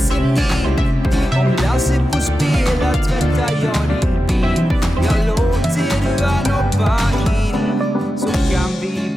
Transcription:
Already playing: C3 G3 C4 E4 G4 C5
0.10 C2 E4 G4 C5 E5
0.23 C3 E4 G4 C5
0.38 G3 C4 E4 C5 D5, kick
0.50 C2, muted clean electric guitar stroke, snare, clap
0.65 C2 G3 C4 E4 G4 C5
0.77 C3 E4 G4 C5 E5, kick
0.93 muted clean electric guitar stroke
1.04 C2 G3 C4 E4 C5, muted clean electric guitar stroke, kick
1.19 muted clean electric guitar stroke
1.32 C3 E5
1.46 G3 C4 E4 C5, muted clean electric guitar stroke
1.58 B1, muted clean electric guitar stroke, snare, clap
1.73 G3 C4 E4 C5, muted clean electric guitar stroke
1.86 C2
2.00 muted clean electric guitar stroke
2.12 D2 D3 A3 D4 F4 A4 D5 G5, muted clean electric guitar stroke, closed hi-hat
2.27 D2 F4 A4 D5
2.39 D3 F4 A4 D5, closed hi-hat
2.54 A3 D4 F4 D5 F5, kick
2.67 D2, muted clean electric guitar stroke, snare, clap, closed hi-hat
2.81 D2 A3 D4 F4 A4 D5
2.93 D3 F4 A4 D5 F5, kick, closed hi-hat
3.21 D2 A3 D4 F4 D5, muted clean electric guitar stroke, closed hi-hat
3.35 muted clean electric guitar stroke
3.48 D3 D5, closed hi-hat
3.62 A3 D4 F4 D5, muted clean electric guitar stroke
3.74 D2, muted clean electric guitar stroke, snare, clap, closed hi-hat
3.89 A3 D4 F4 D5, muted clean electric guitar stroke
4.02 E2 G3 C4 E4 C5, kick, closed hi-hat
4.16 muted clean electric guitar stroke
4.29 muted clean electric guitar stroke, kick, closed hi-hat
4.43 E2 E4 G4 C5 E5
4.55 E3 E4 G4 C5, closed hi-hat
4.70 G3 C4 E4 B4 D5, kick
4.83 E2, muted clean electric guitar stroke, snare, clap, closed hi-hat
4.97 E2 G3 C4 E4 G4 C5
5.09 E3 E4 G4 C5 E5, kick, closed hi-hat
5.24 muted clean electric guitar stroke
5.37 E2 G3 C4 E4 C5, muted clean electric guitar stroke, kick, closed hi-hat
5.51 muted clean electric guitar stroke
5.64 E3 E5, closed hi-hat
5.78 G3 C4 E4 C5, muted clean electric guitar stroke
5.91 G1, muted clean electric guitar stroke, snare, clap, closed hi-hat
6.05 G3 C4 E4 C5, muted clean electric guitar stroke
6.18 F1, closed hi-hat
6.32 muted clean electric guitar stroke
6.45 G1 G3 B3 D4 B4 G5, muted clean electric guitar stroke, closed hi-hat
6.59 G1 D4 G4 B4
6.72 G2 D4 G4 B4, closed hi-hat
6.86 G3 B3 D4 B4 E5, kick
6.99 G1, muted clean electric guitar stroke, snare, clap, closed hi-hat
7.13 G1 G3 B3 D4 G4 B4
7.26 G2 D4 G4 B4 E5, kick, closed hi-hat
7.40 muted clean electric guitar stroke
7.53 G3 B3 D4 B4
7.80 D5
7.94 G3 B3 D4 B4
8.22 G3 B3 D4 B4
8.34 C2 C3 C4 E4 G4 C5, kick, clap, crash

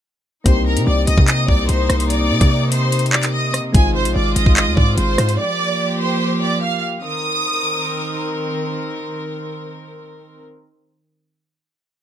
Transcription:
0.44 C2 C3 A#3 C4 D#4 G4 C5 C6, kick, closed hi-hat
0.66 A#4 A#5
0.77 C3, closed hi-hat
0.87 C2 D5 D6
1.07 C2 D#5 D#6, closed hi-hat
1.18 C3, kick
1.28 D#5 D#6, clap, closed hi-hat
1.48 C2 D5 D6, kick
1.69 C2 C5 C6, closed hi-hat
1.89 C2, cross-stick, closed hi-hat
2.00 closed hi-hat
2.10 D5 D6, closed hi-hat
2.31 C3
2.41 C3, kick, closed hi-hat
2.72 C5 C6, closed hi-hat
2.92 closed hi-hat
2.99 closed hi-hat
3.06 closed hi-hat
3.13 D5 D6, clap
3.23 clap, closed hi-hat
3.33 D#5 D#6
3.54 cross-stick, closed hi-hat
3.72 G#1 G#3 C4 D#4 F4 G#4 G#5, kick, closed hi-hat
3.95 C5 C6
4.05 A#1, closed hi-hat
4.16 G#1 D5 D6
4.36 G#1 D#5 D#6, closed hi-hat
4.46 G#1, kick
4.57 D#5 D#6, clap, closed hi-hat
4.67 D#2
4.77 G#2 D5 D6, kick
4.98 G#1 C5 C6, closed hi-hat
5.18 G#2, cross-stick, closed hi-hat
5.29 closed hi-hat
5.39 F3 A#3 G4 D5 D6
6.00 C5 C6
6.42 D5 D6
6.62 F5 F6
7.03 D#3 C4 A#4 D#6

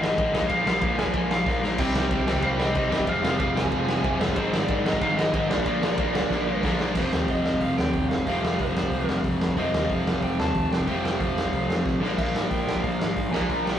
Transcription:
Already playing: G#1 C4
0.02 G#2 D#3 G#3 D#5, snare
0.18 A1 G#2 D#3 G#3, kick, ride
0.34 A#1 A#2 F3 A#3 D#5, snare
0.42 kick
0.48 A#1 A#2 F3 A#3 F5, kick, ride
0.65 A#1 A#2 F3 A#3 F5, snare
0.81 A#1 A#2 F3 A#3, kick, ride
0.98 A#1 A#2 F3 A#3 G#5, snare
1.06 kick
1.14 A#1 A#2 F3 A#3, kick, ride
1.30 A#2 F3 A#3 F5, snare
1.46 A#1 A#2 F3 A#3, kick, snare
1.63 A#1 A#2 F3 A#3, snare
1.78 C2 C3 D#3 G3 C4 G4 G5, kick, crash
1.94 C2 C3 D#3 G3 C4 G4, snare
2.09 C2 C3 D#3 G3 C4 G4, kick, ride
2.27 C2 C3 D#3 G3 C4 G4, snare
2.35 kick
2.42 C2 C3 D#3 G3 C4 G4 F5, kick, ride
2.58 C3 D#3 G3 C4 G4 D#5, snare
2.74 C2 C3 D#3 G3 C4 G4, kick, ride
2.90 G2 C3 D#3 G3 C4 G4 D#5, snare
2.99 kick
3.06 F1 F2 C3 F3 G#3 C4 F4 F5, kick, ride
3.23 F1 F2 C3 F3 G#3 C4 F4, snare
3.39 F1 F2 C3 F3 G#3 C4 F4 F5, kick, ride
3.55 F1 F2 C3 F3 G#3 C4 F4 G#5, snare
3.64 kick
3.71 F1 F2 C3 F3 G#3 C4 F4, kick, ride
3.88 F2 C3 F3 G#3 C4 F4, snare
4.03 F1 F2 C3 F3 G#3 C4 F4, kick, ride
4.20 F1 F2 C3 F3 G#3 C4 F4, snare
4.28 kick
4.36 G#1 G#2 D#3 G#3 C4 D#4 C5, kick, ride
4.53 G#1 G#2 D#3 G#3 C4 D#4, snare
4.60 D5
4.68 G#1 G#2 D#3 G#3 C4 D#4, kick, ride
4.85 G#1 G#2 D#3 G#3 C4 D#4 D#5, snare
4.93 kick
5.01 G#1 G#2 D#3 G#3 C4 D#4 F5, kick, ride
5.17 G#2 D#3 G#3 C4 D#4 D#5, snare
5.33 G#1 G#2 D#3 G#3 C4 D#4 D#5, kick, ride
5.49 A#1 A#2 D3 F3 A#3 D4 D5, snare
5.58 kick
5.65 A#1 A#2 D3 F3 A#3 D4, kick, ride
5.81 A#1 A#2 D3 F3 A#3 D4, snare
5.97 A#1 A#2 D3 F3 A#3 D4, kick, ride
6.13 A#1 A#2 D3 F3 A#3 D4, snare
6.22 kick
6.30 A#1 A#2 D3 F3 A#3 D4, kick, snare
6.47 A#2 D3 F3 A#3 D4
6.62 A#1 A#2 D3 F3 A#3 D4, kick, snare
6.79 A#1 A#2 D3 F3 A#3 D4, snare
6.95 F1 F2 C3 F3 A3 C4 F4 C5, kick, crash
7.13 D#2, snare
7.28 F1 D#5, kick, open hi-hat
7.45 F1, snare
7.53 kick
7.61 F1 F5, kick, open hi-hat
7.77 D#2 G5, snare
7.93 D#2, kick, open hi-hat
8.10 F1 F5, snare
8.18 kick
8.26 F1 F2 C3 F3 A3 C4 F4, kick, open hi-hat
8.43 F1 F5, snare
8.59 F1 C5, kick, open hi-hat
8.75 F1, snare
8.83 kick
8.92 C2, kick, open hi-hat
9.06 F1 A#4, snare
9.24 F1, kick, open hi-hat
9.40 F1, snare
9.49 kick
9.57 F1 F2 C3 F3 A3 C4 F4 D#5, kick, open hi-hat
9.73 D#2, snare
9.89 F1 F5, kick, open hi-hat
10.06 F1, snare
10.14 kick
10.22 F1 G5, kick, open hi-hat
10.39 D#2 A5, snare
10.55 D#2, kick, open hi-hat
10.72 F1 G5, snare
10.79 kick
10.86 F1 F2 C3 F3 A3 C4 F4, kick, open hi-hat
11.04 F1 G5, snare
11.20 F1 F5, kick, open hi-hat
11.37 F1, snare
11.45 kick
11.53 C2, kick, open hi-hat
11.69 F1, snare
11.85 A1, kick, snare
12.01 A#1 A#2 F3 A#3 D4, snare
12.18 A#1 F5, kick, crash
12.34 G#2, snare
12.50 A#1 G5, kick, open hi-hat
12.68 A#1, snare
12.76 kick
12.84 A#1 F5, kick, open hi-hat
13.00 G#1 F5, snare
13.16 G#2, kick, open hi-hat
13.32 A#1 A#2 F3 A#3 D4 G#5, snare
13.41 kick
13.49 A#1 A#5, kick, open hi-hat
13.65 A#1 G5, snare

